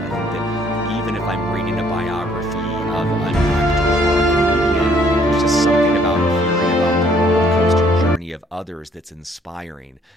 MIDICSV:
0, 0, Header, 1, 14, 480
1, 0, Start_track
1, 0, Key_signature, -1, "minor"
1, 0, Tempo, 1075269
1, 51, Time_signature, 3, 2, 24, 8
1, 1488, Tempo, 960000
1, 1968, Tempo, 925926
1, 3408, Tempo, 966184
1, 3946, End_track
2, 0, Start_track
2, 0, Title_t, "Violin section"
2, 0, Program_c, 0, 48
2, 0, Note_on_c, 0, 77, 73
2, 52, Note_on_c, 0, 82, 81
2, 55, Note_off_c, 0, 77, 0
2, 524, Note_off_c, 0, 82, 0
2, 539, Note_on_c, 0, 81, 60
2, 995, Note_on_c, 0, 69, 78
2, 1004, Note_off_c, 0, 81, 0
2, 1467, Note_off_c, 0, 69, 0
2, 1481, Note_on_c, 0, 77, 105
2, 2206, Note_off_c, 0, 77, 0
2, 2210, Note_on_c, 0, 76, 98
2, 2450, Note_off_c, 0, 76, 0
2, 2450, Note_on_c, 0, 74, 91
2, 2927, Note_off_c, 0, 74, 0
2, 2935, Note_on_c, 0, 72, 111
2, 3401, Note_on_c, 0, 69, 93
2, 3411, Note_off_c, 0, 72, 0
2, 3875, Note_off_c, 0, 69, 0
2, 3887, Note_on_c, 0, 74, 104
2, 3946, Note_off_c, 0, 74, 0
2, 3946, End_track
3, 0, Start_track
3, 0, Title_t, "Flute section"
3, 0, Program_c, 1, 73
3, 0, Note_on_c, 1, 74, 77
3, 42, Note_on_c, 1, 79, 79
3, 48, Note_off_c, 1, 74, 0
3, 518, Note_off_c, 1, 79, 0
3, 529, Note_on_c, 1, 77, 58
3, 894, Note_off_c, 1, 77, 0
3, 1001, Note_on_c, 1, 69, 80
3, 1469, Note_off_c, 1, 69, 0
3, 1487, Note_on_c, 1, 77, 105
3, 2205, Note_on_c, 1, 76, 101
3, 2209, Note_off_c, 1, 77, 0
3, 2442, Note_on_c, 1, 74, 101
3, 2447, Note_off_c, 1, 76, 0
3, 2920, Note_on_c, 1, 72, 99
3, 2923, Note_off_c, 1, 74, 0
3, 3394, Note_off_c, 1, 72, 0
3, 3403, Note_on_c, 1, 69, 91
3, 3885, Note_on_c, 1, 74, 95
3, 3886, Note_off_c, 1, 69, 0
3, 3946, Note_off_c, 1, 74, 0
3, 3946, End_track
4, 0, Start_track
4, 0, Title_t, "Trumpet section"
4, 0, Program_c, 2, 61
4, 50, Note_on_c, 2, 74, 64
4, 523, Note_off_c, 2, 74, 0
4, 533, Note_on_c, 2, 74, 55
4, 992, Note_off_c, 2, 74, 0
4, 1002, Note_on_c, 2, 69, 80
4, 1003, Note_on_c, 2, 73, 57
4, 1329, Note_off_c, 2, 73, 0
4, 1470, Note_off_c, 2, 69, 0
4, 1491, Note_on_c, 2, 77, 117
4, 2211, Note_off_c, 2, 77, 0
4, 2214, Note_on_c, 2, 76, 96
4, 2452, Note_off_c, 2, 76, 0
4, 2454, Note_on_c, 2, 74, 93
4, 2929, Note_off_c, 2, 74, 0
4, 2933, Note_on_c, 2, 72, 110
4, 3401, Note_off_c, 2, 72, 0
4, 3412, Note_on_c, 2, 69, 102
4, 3890, Note_off_c, 2, 69, 0
4, 3896, Note_on_c, 2, 74, 105
4, 3946, Note_off_c, 2, 74, 0
4, 3946, End_track
5, 0, Start_track
5, 0, Title_t, "Viola section"
5, 0, Program_c, 3, 48
5, 0, Note_on_c, 3, 59, 56
5, 44, Note_on_c, 3, 65, 54
5, 45, Note_on_c, 3, 57, 60
5, 50, Note_off_c, 3, 59, 0
5, 520, Note_off_c, 3, 57, 0
5, 520, Note_off_c, 3, 65, 0
5, 526, Note_on_c, 3, 57, 54
5, 527, Note_on_c, 3, 65, 56
5, 988, Note_off_c, 3, 57, 0
5, 989, Note_off_c, 3, 65, 0
5, 997, Note_on_c, 3, 57, 55
5, 999, Note_on_c, 3, 64, 59
5, 1379, Note_off_c, 3, 57, 0
5, 1388, Note_off_c, 3, 64, 0
5, 1490, Note_on_c, 3, 74, 88
5, 1494, Note_on_c, 3, 69, 86
5, 1603, Note_off_c, 3, 74, 0
5, 1611, Note_on_c, 3, 77, 74
5, 1731, Note_off_c, 3, 77, 0
5, 1736, Note_on_c, 3, 74, 77
5, 1849, Note_on_c, 3, 77, 76
5, 1852, Note_off_c, 3, 74, 0
5, 1967, Note_off_c, 3, 77, 0
5, 1967, Note_on_c, 3, 74, 80
5, 2088, Note_off_c, 3, 74, 0
5, 2094, Note_on_c, 3, 77, 77
5, 2207, Note_on_c, 3, 74, 77
5, 2212, Note_off_c, 3, 77, 0
5, 2328, Note_off_c, 3, 74, 0
5, 2329, Note_on_c, 3, 77, 76
5, 2448, Note_on_c, 3, 74, 69
5, 2449, Note_off_c, 3, 77, 0
5, 2569, Note_off_c, 3, 74, 0
5, 2569, Note_on_c, 3, 77, 76
5, 2689, Note_off_c, 3, 77, 0
5, 2689, Note_on_c, 3, 74, 83
5, 2805, Note_on_c, 3, 77, 73
5, 2808, Note_off_c, 3, 74, 0
5, 2920, Note_on_c, 3, 74, 84
5, 2925, Note_off_c, 3, 77, 0
5, 3034, Note_off_c, 3, 74, 0
5, 3037, Note_on_c, 3, 77, 73
5, 3162, Note_off_c, 3, 77, 0
5, 3162, Note_on_c, 3, 74, 81
5, 3282, Note_on_c, 3, 77, 83
5, 3284, Note_off_c, 3, 74, 0
5, 3402, Note_on_c, 3, 74, 74
5, 3405, Note_off_c, 3, 77, 0
5, 3520, Note_on_c, 3, 77, 82
5, 3522, Note_off_c, 3, 74, 0
5, 3644, Note_off_c, 3, 77, 0
5, 3644, Note_on_c, 3, 74, 77
5, 3764, Note_on_c, 3, 77, 70
5, 3767, Note_off_c, 3, 74, 0
5, 3880, Note_on_c, 3, 74, 77
5, 3886, Note_off_c, 3, 77, 0
5, 3946, Note_off_c, 3, 69, 0
5, 3946, Note_off_c, 3, 74, 0
5, 3946, End_track
6, 0, Start_track
6, 0, Title_t, "Violin section"
6, 0, Program_c, 4, 48
6, 0, Note_on_c, 4, 74, 58
6, 48, Note_off_c, 4, 74, 0
6, 53, Note_on_c, 4, 74, 67
6, 524, Note_off_c, 4, 74, 0
6, 529, Note_on_c, 4, 74, 63
6, 990, Note_off_c, 4, 74, 0
6, 1000, Note_on_c, 4, 73, 58
6, 1389, Note_off_c, 4, 73, 0
6, 1491, Note_on_c, 4, 74, 95
6, 3946, Note_off_c, 4, 74, 0
6, 3946, End_track
7, 0, Start_track
7, 0, Title_t, "Oboe"
7, 0, Program_c, 5, 68
7, 0, Note_on_c, 5, 71, 68
7, 54, Note_off_c, 5, 71, 0
7, 66, Note_on_c, 5, 74, 52
7, 531, Note_off_c, 5, 74, 0
7, 542, Note_on_c, 5, 74, 69
7, 1002, Note_on_c, 5, 73, 61
7, 1008, Note_off_c, 5, 74, 0
7, 1328, Note_off_c, 5, 73, 0
7, 3946, End_track
8, 0, Start_track
8, 0, Title_t, "Clarinet"
8, 0, Program_c, 6, 71
8, 0, Note_on_c, 6, 62, 59
8, 47, Note_off_c, 6, 62, 0
8, 50, Note_on_c, 6, 65, 62
8, 522, Note_off_c, 6, 65, 0
8, 535, Note_on_c, 6, 65, 80
8, 1008, Note_on_c, 6, 64, 73
8, 1014, Note_off_c, 6, 65, 0
8, 1248, Note_off_c, 6, 64, 0
8, 1250, Note_on_c, 6, 62, 65
8, 1423, Note_off_c, 6, 62, 0
8, 1493, Note_on_c, 6, 69, 104
8, 1970, Note_on_c, 6, 67, 91
8, 1978, Note_off_c, 6, 69, 0
8, 2224, Note_on_c, 6, 65, 109
8, 2232, Note_off_c, 6, 67, 0
8, 2931, Note_off_c, 6, 65, 0
8, 2934, Note_on_c, 6, 69, 98
8, 3422, Note_on_c, 6, 74, 106
8, 3430, Note_off_c, 6, 69, 0
8, 3662, Note_on_c, 6, 72, 105
8, 3669, Note_off_c, 6, 74, 0
8, 3893, Note_off_c, 6, 72, 0
8, 3896, Note_on_c, 6, 70, 85
8, 3946, Note_off_c, 6, 70, 0
8, 3946, End_track
9, 0, Start_track
9, 0, Title_t, "French horn section"
9, 0, Program_c, 7, 60
9, 46, Note_on_c, 7, 53, 64
9, 46, Note_on_c, 7, 62, 59
9, 521, Note_off_c, 7, 62, 0
9, 526, Note_off_c, 7, 53, 0
9, 532, Note_on_c, 7, 53, 74
9, 532, Note_on_c, 7, 62, 67
9, 985, Note_on_c, 7, 52, 61
9, 985, Note_on_c, 7, 64, 59
9, 986, Note_on_c, 7, 57, 100
9, 991, Note_off_c, 7, 53, 0
9, 991, Note_off_c, 7, 62, 0
9, 1313, Note_off_c, 7, 64, 0
9, 1320, Note_off_c, 7, 52, 0
9, 1462, Note_off_c, 7, 57, 0
9, 1475, Note_on_c, 7, 65, 120
9, 2197, Note_on_c, 7, 64, 113
9, 2202, Note_off_c, 7, 65, 0
9, 2436, Note_on_c, 7, 62, 124
9, 2444, Note_off_c, 7, 64, 0
9, 2911, Note_off_c, 7, 62, 0
9, 2917, Note_on_c, 7, 60, 117
9, 3388, Note_on_c, 7, 57, 127
9, 3402, Note_off_c, 7, 60, 0
9, 3879, Note_off_c, 7, 57, 0
9, 3881, Note_on_c, 7, 62, 115
9, 3946, Note_off_c, 7, 62, 0
9, 3946, End_track
10, 0, Start_track
10, 0, Title_t, "Grand piano"
10, 0, Program_c, 8, 0
10, 0, Control_c, 8, 64, 127
10, 0, Note_on_c, 8, 44, 74
10, 0, Note_on_c, 8, 59, 48
10, 0, Note_on_c, 8, 62, 51
10, 0, Note_on_c, 8, 65, 53
10, 0, Note_on_c, 8, 74, 52
10, 0, Note_on_c, 8, 77, 67
10, 48, Note_on_c, 8, 45, 65
10, 48, Note_on_c, 8, 82, 82
10, 53, Note_on_c, 8, 70, 74
10, 55, Note_off_c, 8, 77, 0
10, 55, Note_on_c, 8, 77, 69
10, 60, Control_c, 8, 64, 0
10, 62, Note_off_c, 8, 62, 0
10, 63, Note_off_c, 8, 59, 0
10, 64, Note_off_c, 8, 65, 0
10, 64, Note_off_c, 8, 74, 0
10, 65, Note_off_c, 8, 44, 0
10, 155, Control_c, 8, 64, 127
10, 289, Note_off_c, 8, 45, 0
10, 299, Note_on_c, 8, 57, 47
10, 300, Note_on_c, 8, 62, 50
10, 302, Note_on_c, 8, 65, 51
10, 513, Note_off_c, 8, 82, 0
10, 516, Note_off_c, 8, 57, 0
10, 516, Note_off_c, 8, 62, 0
10, 516, Note_off_c, 8, 70, 0
10, 517, Note_off_c, 8, 65, 0
10, 517, Note_off_c, 8, 77, 0
10, 530, Note_on_c, 8, 57, 46
10, 532, Note_on_c, 8, 62, 47
10, 536, Note_on_c, 8, 65, 51
10, 540, Note_on_c, 8, 81, 63
10, 548, Note_on_c, 8, 69, 49
10, 549, Note_on_c, 8, 77, 49
10, 747, Note_off_c, 8, 57, 0
10, 748, Note_off_c, 8, 62, 0
10, 750, Note_off_c, 8, 65, 0
10, 769, Note_on_c, 8, 65, 58
10, 770, Note_on_c, 8, 57, 53
10, 770, Note_on_c, 8, 62, 52
10, 985, Note_off_c, 8, 57, 0
10, 985, Note_off_c, 8, 62, 0
10, 985, Note_off_c, 8, 65, 0
10, 1002, Note_on_c, 8, 45, 72
10, 1010, Control_c, 8, 64, 0
10, 1086, Control_c, 8, 64, 127
10, 1234, Note_off_c, 8, 81, 0
10, 1238, Note_off_c, 8, 69, 0
10, 1238, Note_off_c, 8, 77, 0
10, 1241, Note_off_c, 8, 45, 0
10, 1249, Note_on_c, 8, 57, 47
10, 1250, Note_on_c, 8, 61, 50
10, 1252, Note_on_c, 8, 64, 51
10, 1470, Note_off_c, 8, 57, 0
10, 1471, Note_off_c, 8, 61, 0
10, 1471, Note_off_c, 8, 64, 0
10, 1494, Note_on_c, 8, 38, 94
10, 1497, Control_c, 8, 64, 0
10, 1598, Control_c, 8, 64, 127
10, 1727, Note_off_c, 8, 38, 0
10, 1741, Note_on_c, 8, 57, 67
10, 1744, Note_on_c, 8, 65, 70
10, 1745, Note_on_c, 8, 62, 65
10, 1952, Note_off_c, 8, 57, 0
10, 1954, Note_off_c, 8, 62, 0
10, 1954, Note_off_c, 8, 65, 0
10, 1981, Note_on_c, 8, 57, 66
10, 1983, Note_on_c, 8, 65, 80
10, 1984, Note_on_c, 8, 62, 64
10, 2196, Note_off_c, 8, 57, 0
10, 2197, Note_off_c, 8, 62, 0
10, 2197, Note_off_c, 8, 65, 0
10, 2225, Note_on_c, 8, 57, 67
10, 2228, Note_on_c, 8, 62, 72
10, 2230, Note_on_c, 8, 65, 81
10, 2437, Note_off_c, 8, 57, 0
10, 2438, Note_off_c, 8, 62, 0
10, 2439, Note_off_c, 8, 65, 0
10, 2473, Note_on_c, 8, 62, 70
10, 2474, Note_on_c, 8, 57, 74
10, 2474, Note_on_c, 8, 65, 80
10, 2679, Note_off_c, 8, 62, 0
10, 2680, Note_off_c, 8, 57, 0
10, 2680, Note_off_c, 8, 65, 0
10, 2708, Note_on_c, 8, 57, 67
10, 2711, Note_on_c, 8, 62, 70
10, 2712, Note_on_c, 8, 65, 72
10, 2916, Note_off_c, 8, 57, 0
10, 2918, Note_off_c, 8, 62, 0
10, 2918, Note_off_c, 8, 65, 0
10, 2935, Note_on_c, 8, 41, 106
10, 2936, Control_c, 8, 64, 0
10, 3013, Control_c, 8, 64, 127
10, 3163, Note_off_c, 8, 41, 0
10, 3169, Note_on_c, 8, 57, 62
10, 3172, Note_on_c, 8, 62, 67
10, 3177, Note_on_c, 8, 65, 71
10, 3388, Note_off_c, 8, 57, 0
10, 3389, Note_off_c, 8, 62, 0
10, 3392, Note_off_c, 8, 65, 0
10, 3414, Note_on_c, 8, 57, 72
10, 3417, Note_on_c, 8, 62, 66
10, 3422, Note_on_c, 8, 65, 74
10, 3630, Note_off_c, 8, 57, 0
10, 3631, Note_off_c, 8, 62, 0
10, 3633, Note_off_c, 8, 65, 0
10, 3653, Note_on_c, 8, 57, 79
10, 3655, Note_on_c, 8, 62, 81
10, 3658, Note_on_c, 8, 65, 79
10, 3872, Note_off_c, 8, 57, 0
10, 3872, Note_off_c, 8, 62, 0
10, 3874, Note_off_c, 8, 65, 0
10, 3886, Note_on_c, 8, 62, 75
10, 3887, Note_on_c, 8, 57, 74
10, 3891, Note_on_c, 8, 65, 76
10, 3946, Note_off_c, 8, 57, 0
10, 3946, Note_off_c, 8, 62, 0
10, 3946, Note_off_c, 8, 65, 0
10, 3946, End_track
11, 0, Start_track
11, 0, Title_t, "Cello section"
11, 0, Program_c, 10, 48
11, 0, Note_on_c, 10, 53, 81
11, 55, Note_off_c, 10, 53, 0
11, 57, Note_on_c, 10, 58, 67
11, 526, Note_off_c, 10, 58, 0
11, 536, Note_on_c, 10, 57, 63
11, 1003, Note_off_c, 10, 57, 0
11, 1007, Note_on_c, 10, 57, 82
11, 1473, Note_off_c, 10, 57, 0
11, 1495, Note_on_c, 10, 65, 102
11, 2213, Note_off_c, 10, 65, 0
11, 2214, Note_on_c, 10, 64, 104
11, 2452, Note_off_c, 10, 64, 0
11, 2456, Note_on_c, 10, 62, 109
11, 2930, Note_off_c, 10, 62, 0
11, 2934, Note_on_c, 10, 60, 95
11, 3411, Note_off_c, 10, 60, 0
11, 3413, Note_on_c, 10, 57, 93
11, 3881, Note_off_c, 10, 57, 0
11, 3898, Note_on_c, 10, 62, 110
11, 3946, Note_off_c, 10, 62, 0
11, 3946, End_track
12, 0, Start_track
12, 0, Title_t, "Timpani"
12, 0, Program_c, 11, 47
12, 48, Note_on_c, 11, 45, 83
12, 746, Note_off_c, 11, 45, 0
12, 998, Note_on_c, 11, 45, 35
12, 1030, Note_off_c, 11, 45, 0
12, 1035, Note_on_c, 11, 45, 38
12, 1067, Note_off_c, 11, 45, 0
12, 1116, Note_on_c, 11, 45, 50
12, 1148, Note_off_c, 11, 45, 0
12, 1154, Note_on_c, 11, 45, 44
12, 1191, Note_off_c, 11, 45, 0
12, 1196, Note_on_c, 11, 45, 53
12, 1232, Note_off_c, 11, 45, 0
12, 1237, Note_on_c, 11, 45, 54
12, 1274, Note_off_c, 11, 45, 0
12, 1279, Note_on_c, 11, 45, 69
12, 1314, Note_off_c, 11, 45, 0
12, 1319, Note_on_c, 11, 45, 79
12, 1350, Note_off_c, 11, 45, 0
12, 1355, Note_on_c, 11, 45, 88
12, 1392, Note_off_c, 11, 45, 0
12, 1397, Note_on_c, 11, 45, 82
12, 1428, Note_off_c, 11, 45, 0
12, 1434, Note_on_c, 11, 45, 94
12, 1467, Note_off_c, 11, 45, 0
12, 3946, End_track
13, 0, Start_track
13, 0, Title_t, "Double bass section"
13, 0, Program_c, 12, 48
13, 45, Note_on_c, 12, 33, 67
13, 995, Note_off_c, 12, 33, 0
13, 1001, Note_on_c, 12, 33, 57
13, 1381, Note_off_c, 12, 33, 0
13, 1481, Note_on_c, 12, 38, 98
13, 2902, Note_off_c, 12, 38, 0
13, 2924, Note_on_c, 12, 41, 100
13, 3946, Note_off_c, 12, 41, 0
13, 3946, End_track
14, 0, Start_track
14, 0, Title_t, "Drums"
14, 1488, Note_on_c, 9, 35, 88
14, 1488, Note_on_c, 9, 49, 74
14, 1538, Note_off_c, 9, 35, 0
14, 1538, Note_off_c, 9, 49, 0
14, 3946, End_track
0, 0, End_of_file